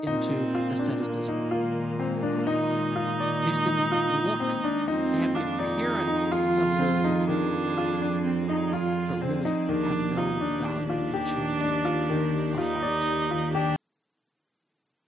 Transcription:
0.06 A#2 D#3 G#3 A#3 C4 D#4
0.55 F4
0.79 D4
1.02 A#3
1.28 D#4
1.51 F4
1.99 A#3 C4
2.23 D4
2.47 D#4
2.96 F4
3.20 D5
3.68 D#4
3.92 F4
4.40 C4
4.64 D4
4.87 F2 F3 C4 D#4 G#4
5.35 D4 F4
5.59 D#4 D5
6.08 D#4
6.32 F4
6.80 C4
7.04 D#4
7.29 D#3 D4 D5
7.78 F4
8.02 D4
8.24 C4
8.48 D#4
8.72 F4
9.22 C4
9.45 D#4
9.69 D#2 D#3 D4 G4
10.17 D#4 F4
10.41 D4
10.65 D4
10.88 D4 F4
11.14 G4
11.61 D4
11.85 F4
12.10 D#3
12.51 D4
12.58 D#4 F4
12.82 D5
13.31 F4
13.54 D4 G4

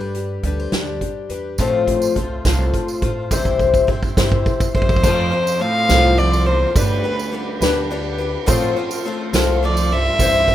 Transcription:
Already playing: G2 G3 D4 G4 B4
0.00 B4
0.15 G4, closed hi-hat
0.43 D2 G3 D4 G4 A4 B4, kick, closed hi-hat
0.59 C5
0.72 D2 G3 D4 G4, snare, closed hi-hat
1.01 G4, kick, closed hi-hat
1.29 E2 D4 G4 B4, closed hi-hat
1.58 A1 A2 F3 A3 C4 F4 A4 C5 F5 C6, kick, closed hi-hat, tambourine
1.87 kick, closed hi-hat
2.02 tambourine
2.15 C2 A3 C4 F4 C5, kick, closed hi-hat
2.44 C2 A2 F3 A3 C4 F4 C5, kick, snare, closed hi-hat, tambourine
2.73 kick, closed hi-hat, tambourine
2.88 tambourine
3.02 A2 A3 C4 F4 C5, kick, closed hi-hat
3.31 C2 C3 E3 G3 C4 E4 G4 C5 E5, kick, tambourine
3.45 kick, tambourine
3.59 kick, tambourine
3.74 kick, tambourine
3.87 G2 G3 C4 E4 C5, kick
4.03 kick, tambourine
4.16 G2 C3 E3 G3 C4 E4 C5, kick, snare, tambourine
4.32 kick
4.46 kick, tambourine
4.60 kick, tambourine
4.74 C2 F2 G3 C4 E4 C5, kick
4.82 kick
4.89 kick, tambourine
4.96 kick
5.02 F1 F2 F3 A3 C4 F4 A4 C5 F5 C6, kick, crash, tambourine
5.31 C4 F4 C5, ride
5.47 tambourine
5.59 A2 A3 C4 F4 C5 F5, ride
5.89 C2 F3 A3 C4 F4 A4 C5, snare, ride, tambourine
6.17 F2 A3 C4 F4 C5 D5, ride
6.33 tambourine
6.46 E2 C4 F4 C5, ride
6.74 G1 D2 G2 G3 B3 D4 G4 B4 D5 B5, kick, ride, tambourine
7.04 D4 G4 B4, ride
7.19 tambourine
7.32 G3 D4 G4 B4, ride
7.61 D2 G3 B3 D4 G4 B4 D5, snare, ride, tambourine
7.91 G3 D4 G4 B4, ride
8.18 D4 G4 B4, ride
8.46 A1 A2 F3 A3 C4 F4 A4 C5 F5 C6, kick, ride, tambourine
8.76 A3 C4 F4 C5, ride
8.91 tambourine
9.05 A3 C4 F4 C5, ride
9.33 C2 A2 F3 A3 C4 F4 A4 C5, snare, ride, tambourine
9.62 F2 A3 C4 F4 C5 D5, ride
9.77 tambourine
9.91 G2 A3 C4 F4 C5 E5, ride
10.19 C2 C3 E3 G3 C4 E4 G4 C5 E5, kick, ride, tambourine
10.48 C4 E4 C5, kick, ride, tambourine

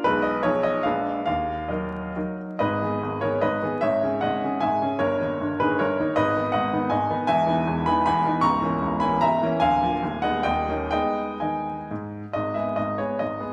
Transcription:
0.04 B1 G#3 D#4 G#4 B4
0.22 D#5
0.43 B1 F3 D#4 G#4 C#5
0.63 D#5
0.83 A#1 G#3 D4 B4 F5
1.26 D#2 F5
1.68 F#3 D#4 A#4 D#5
2.16 F#3 D#4 A#4
2.59 G#1 G#2 B4 D#5
2.81 D#3 B3 G#4
3.02 G#1 G#2
3.21 D#3 B3 G#4 A#4 C#5
3.41 G#1 G#2 B4 D#5
3.62 D#3 B3 G#4
3.81 G#1 G#2 C#5 E5
4.03 C#3 C#4 G#4
4.21 G#1 G#2 D#5 F#5
4.44 C#3 C#4 G#4
4.60 G#1 G#2 E5 G#5
4.82 C#3 C#4 G#4
4.99 G1 G2 A#4 C#5
5.21 D#3 A#3 D#4
5.41 G1 G2
5.60 D#3 A#3 D#4 G#4 B4
5.79 G1 G2 A#4 C#5
6.00 D#3 A#3 D#4
6.16 G#1 G#2 B4 D#5
6.36 D#3 B3 D#4
6.52 G#1 G#2 D#5 F#5
6.73 D#3 B3 D#4
6.90 G#1 G#2 D#5 G#5
7.10 D#3 B3 D#4
7.27 E1 E2 E5 G#5
7.46 E3 B3 D#4
7.67 E1 E2
7.86 E3 B3 D#4 G#5 B5
8.06 E1 E2 G#5 B5
8.26 E3 B3 D#4
8.41 C#1 C#2 A#5 C#6
8.62 E3 A#3 C#4
8.81 C#1 C#2
9.00 E3 A#3 C#4 G#5 B5
9.21 C#1 C#2 E5 A#5
9.43 E3 A#3 C#4
9.60 D1 D2 F5 G#5
9.82 F3 A#3 F4
10.03 D#1 D#2
10.22 G#3 B3 D#4 D#5 F#5
10.43 D#1 D#2 D#5 G5
10.69 A#3 C#4 D#4
10.91 G#3 B3 D#4 D#5 G5
11.40 D#3 D#5 G#5
11.91 G#2
12.33 G#1 G#2 D#5
12.54 G#3 B3 G#4 E5
12.76 G#1 G#2 D#5
12.98 G#3 B3 G#4 C#5
13.19 G#1 G#2 D#5
13.40 G#3 B3 G#4

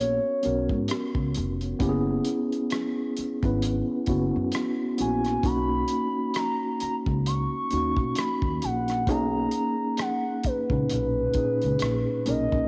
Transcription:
Already playing: A#1 B3 C#4 F#4 A#4 C#5
0.43 B1 B3 C#4 F#4 A#4, closed hi-hat
0.69 G#2, kick
0.88 cross-stick, closed hi-hat
1.15 C#2, kick
1.34 F1, closed hi-hat
1.61 closed hi-hat
1.79 F#1 B3 C#4 E4 G4, kick, closed hi-hat
1.89 G#4
2.25 closed hi-hat
2.52 closed hi-hat
2.70 cross-stick, closed hi-hat
3.17 muted upright bass stroke, closed hi-hat
3.43 G#1 B3 C#4 E4 B4, kick, closed hi-hat
3.62 closed hi-hat
4.06 F#1 B3 C#4 E4 F#4, kick, closed hi-hat
4.36 F#2
4.52 cross-stick, closed hi-hat
4.98 A#1 B3 C#4 E4 F#4 G#5, closed hi-hat
5.25 cross-stick, closed hi-hat
5.43 B1 A#3 C#4 D#4 F#4 B5, kick, closed hi-hat
5.88 closed hi-hat
6.34 A#5, cross-stick, closed hi-hat
6.80 A#5, muted upright bass stroke, closed hi-hat
7.06 C#2, kick
7.26 C#6, closed hi-hat
7.70 D#2 A#3 C#4 D#4 F#4, closed hi-hat
7.97 B2, kick
8.15 B5, cross-stick, closed hi-hat
8.42 D#2, kick
8.62 A#1 F#5, closed hi-hat
8.88 cross-stick, closed hi-hat
9.07 B1 A#3 C#4 D#4 G#4 A#5, kick, closed hi-hat
9.51 closed hi-hat
9.97 F#5, cross-stick, closed hi-hat
10.44 B4, muted upright bass stroke, kick, closed hi-hat
10.70 C#2 A#2 C#4 D#4 B4, kick
10.90 B1, closed hi-hat
11.34 A#2 C#4 D#4 G#4, kick, closed hi-hat
11.62 C#2, closed hi-hat
11.79 A#1, cross-stick, closed hi-hat
12.25 B1 A#3 C#4 D#4 A#4 D#5, closed hi-hat
12.52 B1, kick

